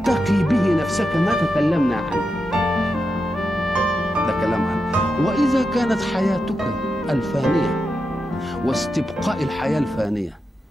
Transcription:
<<
  \new Staff \with { instrumentName = "Trumpet" } { \time 3/4 \key c \dorian \tempo 4 = 72 bes'8 d''4. c''8 bes'8 | d''8 c''8 d''4 a'4 | c''4 bes'8 c''8 c''8 bes'8 | a'8 g'8 f'8 r8 a'4 | }
  \new Staff \with { instrumentName = "Grand piano" } { \time 3/4 \key c \dorian <bes' g'' bes''>4. <d'' d'''>8 r8 <bes' bes''>8 | <a' f'' a''>4. <c'' c'''>8 <d'' a'' d'''>4 | <ees'' c''' ees'''>2 <ees' c'' ees''>4 | <c' g' c''>4. <d' d''>8 <c' a' c''>4 | }
  \new Staff \with { instrumentName = "Grand piano" } { \clef bass \time 3/4 \key c \dorian <g,, g,>16 g16 d'16 f16 g16 f16 g16 f16 d'16 f16 g16 f16 | <f,, f,>16 a16 d'16 f16 g16 f16 g16 f16 d'16 f16 a16 f16 | <ees,, ees,>16 g16 c'16 g16 a16 g16 a16 g16 c'16 g16 ees16 g16 | <e,, e,>16 g16 bes16 e16 f,16 bes16 f16 d16 f,16 f16 a16 ees16 | }
>>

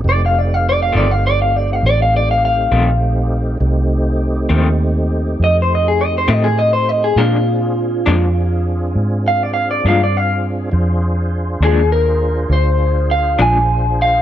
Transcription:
<<
  \new Staff \with { instrumentName = "Clean electric guitar" } { \time 12/8 \key f \mixolydian \tempo 4. = 67 d''16 f''16 d''16 f''16 d''16 f''16 d''16 f''16 d''16 f''16 d''16 f''16 d''16 f''16 d''16 f''16 f''2~ | f''4 r2 ees''16 c''16 ees''16 aes'16 ees''16 c''16 ees''16 aes'16 ees''16 c''16 ees''16 aes'16 | f'2. r8 f''16 d''16 f''16 d''16 f''16 d''16 f''8 r8 | r4. aes'8 bes'4 c''4 f''8 aes''4 f''8 | }
  \new Staff \with { instrumentName = "Tonewheel organ" } { \time 12/8 \key f \mixolydian <a c' ees' g'>1. | <a c' ees' g'>1. | <c' d' f' aes'>1. | <d' f' aes' c''>1. | }
  \new Staff \with { instrumentName = "Clean electric guitar" } { \clef bass \time 12/8 \key f \mixolydian r4. <f, ees a c'>8 r2 r8 <f, ees a c'>8 r4 | r4. <f, ees a c'>8 r2 r8 <f, ees a c'>8 r4 | <bes, f aes d'>8 r4 <bes, f aes d'>8 r2 r8 <bes, f aes d'>8 r4 | r4. <bes, f aes d'>8 r2 r8 <bes, f aes d'>8 r4 | }
  \new Staff \with { instrumentName = "Fingered electric bass" } { \clef bass \time 12/8 \key f \mixolydian f,,4. g,,4. a,,4. bes,,4. | c,4. ees,4. f,4. a,4. | bes,4. f,4. aes,4. g,4. | f,4. ees,4. d,4. bes,,4. | }
>>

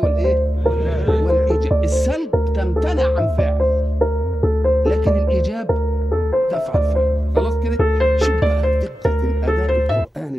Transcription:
<<
  \new Staff \with { instrumentName = "Felt piano" } { \time 4/4 \key bes \lydian \tempo 4 = 143 d''8 c''8 r8 bes'4 a'8 c''8 a'8 | d''8 c''8 r8 bes'4 a'8 c''8 e''8 | d''8 c''8 r8 bes'4 a'8 c''8 a'8 | d''8 c''8 r8 bes'4 a'8 c''8 e''8 |
d''8 c''8 r8 bes'4 a'8 c''8 a'8 | d''8 c''8 r8 bes'4 a'8 c''8 e''8 | }
  \new Staff \with { instrumentName = "808-style bass" } { \clef bass \time 4/4 \key bes \lydian d,2~ d,8 d,4. | d,4 r8 d,2 a,16 d,16 | d,2 f,16 d,16 d,4. | d,4 r8 d,4 e,16 d,16 r4 |
d,2~ d,8 d,4. | d,4 r8 d,2 a,16 d,16 | }
>>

